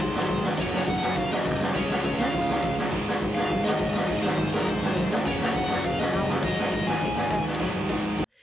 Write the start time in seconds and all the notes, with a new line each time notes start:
Already playing: G#2 D#3 G#3
0.00 C2 C5
0.14 G#1, snare
0.29 G#2, kick, crash
0.45 snare
0.57 F#1 F#2 C#3 F#3 C#5, kick, crash
0.74 snare
0.87 F#1 F#5, kick, crash
1.02 F#1 F#2 C#3 F#3, snare
1.16 F#1 F5, kick, crash
1.32 D#5, snare
1.46 F#1, kick, crash
1.62 snare
1.74 C#2 C#3 G#3 C#4 C#5, kick, crash
1.90 C#2, snare
2.04 C#2 C#5, kick, crash
2.18 C#2 C#3 G#3 C#4 F5, snare
2.33 F2, kick, crash
2.49 C#2, snare
2.63 A#1, kick, crash
2.79 snare
2.91 G#1 G#2 D#3 G#3, kick, crash
3.08 snare
3.21 G#1, kick, crash
3.35 G#1 G#2 D#3 G#3 F5, snare
3.50 G#1, kick, crash
3.65 D#5, snare
3.79 G#1, kick, crash
3.94 D#5, snare
4.08 G#1 G#2 D#3 G#3, kick, crash
4.23 G#1 C5, snare
4.38 G#1, kick, crash
4.52 G#1 G#2 D#3 G#3 A#4, snare
4.67 C2 C5, kick, crash
4.82 G#1, snare
4.96 G#2, kick, crash
5.11 snare
5.25 F#1 F#2 C#3 F#3 C#5, kick, crash
5.41 snare
5.54 F#1 F#5, kick, crash
5.69 F#1 F#2 C#3 F#3, snare
5.84 F#1 F5, kick, crash
5.99 D#5, snare
6.14 F#1, kick, crash
6.30 snare
6.43 G#1 G#2 D#3 G#3 D#5, kick, crash
6.58 G#1, snare
6.72 G#1 D#5, kick, crash
6.86 G#1 G#2 D#3 G#3 G#5, snare
7.01 C2, kick, crash
7.16 G#1, snare
7.31 G#2, kick, crash
7.46 snare
7.60 G#1 G#2 D#3 G#3, kick, snare
7.76 G#1
7.89 G#1 G#2 D#3 G#3, kick, snare
8.19 G#1 G#2 D#3 G#3, kick, snare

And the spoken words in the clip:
you feel this way, um, no one's making you feel a certain way. No one has that power over you except you.